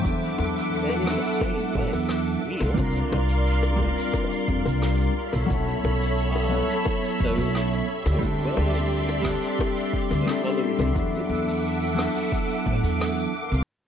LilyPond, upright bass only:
\new Staff \with { instrumentName = "Upright bass" } { \clef bass \time 4/4 \key e \minor \tempo 4 = 88 e,16 r16 e,4 r4 a,16 e,8 r8 c,16 | c,16 r16 c,4 r4 f,16 c,8 r8 b,,16 | b,,16 r16 b,,4 r4 e,16 b,,8 r8 d,16 | d,16 r16 d,4 r4 r16 d,16 r8. c,16 |
e,16 r16 e,4 r4 a,16 e,8 r8 c,16 | }